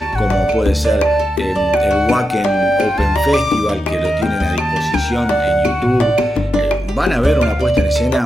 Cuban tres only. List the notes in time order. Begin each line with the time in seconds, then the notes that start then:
Already playing: F#4
0.31 D5
0.49 A4
0.85 D4
1.19 A4
1.55 D5
1.91 F#4
2.09 A4
2.44 D4
2.80 F4
3.16 D5
3.33 G4
3.69 D#4
4.05 A#4
4.40 D#5
4.76 G4
4.94 A#4
5.30 D4
5.65 F#4
6.01 D5
6.18 A4
6.54 D4
6.88 G4
7.25 D5
7.42 F4
7.61 D5
7.95 A4
8.14 D4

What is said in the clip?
como puede ser em, el Wacken Open Festival, que lo tienen a disposición en YouTube, eh, van a ver una puesta en escena